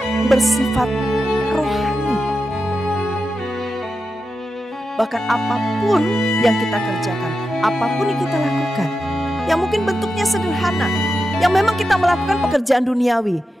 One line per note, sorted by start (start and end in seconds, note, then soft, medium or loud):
0.01 0.68 D2 medium
0.01 0.23 A3 medium
0.01 0.79 B4 medium
0.01 0.82 B5 medium
0.22 0.42 C4 medium
0.41 0.62 D4 medium
0.60 0.80 F#4 medium
0.80 1.49 C#2 medium
0.80 1.02 A3 medium
0.80 1.62 A4 medium
0.80 1.62 A5 medium
1.01 1.23 C#4 medium
1.22 1.43 F#4 medium
1.41 1.63 C#4 medium
1.63 2.36 C#2 medium
1.63 1.85 G#3 medium
1.63 2.49 G#4 medium
1.63 2.49 G#5 medium
1.83 2.07 C#4 medium
2.05 2.30 F4 medium
2.29 2.49 C#4 medium
2.50 3.24 F#2 medium
2.50 2.73 A3 medium
2.50 3.41 G#4 medium
2.50 3.40 G#5 medium
2.72 2.96 C#4 soft
2.95 3.17 F#4 medium
3.16 3.36 C#4 medium
3.36 3.83 B3 medium
3.36 4.28 F#4 medium
3.36 4.27 F#5 medium
3.82 4.25 A3 medium
4.25 4.73 B3 medium
4.72 5.12 C#4 medium
5.13 6.79 A2 medium
5.13 6.01 C#4 medium
5.13 5.99 A4 medium
5.13 5.57 F#5 medium
5.56 6.00 E5 medium
5.98 7.50 E4 medium
5.98 6.37 B4 medium
5.98 6.77 B5 loud
6.37 6.77 A4 medium
6.75 7.53 B2 medium
6.75 7.14 G#4 medium
6.75 7.49 A5 medium
7.13 7.49 F#4 medium
7.50 9.02 C#3 medium
7.50 8.25 E4 medium
7.50 7.91 E4 medium
7.50 8.25 G#5 medium
7.90 8.28 B3 medium
8.25 9.01 C#4 medium
8.25 9.00 G#4 medium
8.25 9.37 E5 medium
9.01 9.79 E2 medium
9.01 9.40 C#4 medium
9.01 9.77 G#4 medium
9.39 9.75 B3 medium
9.75 12.07 F#2 medium
9.75 10.14 A3 medium
9.75 10.58 A4 medium
9.75 10.58 F#5 medium
10.15 11.35 A3 medium
10.57 10.97 F#4 medium
10.57 11.36 B5 loud
10.95 11.34 D4 medium
11.33 12.06 C#4 medium
11.33 11.74 E4 medium
11.33 12.06 A5 medium
11.72 12.10 F#4 medium
12.06 12.56 E2 medium
12.06 12.45 C#4 medium
12.06 12.56 G#4 medium
12.06 12.56 G#5 medium
12.43 12.56 B3 medium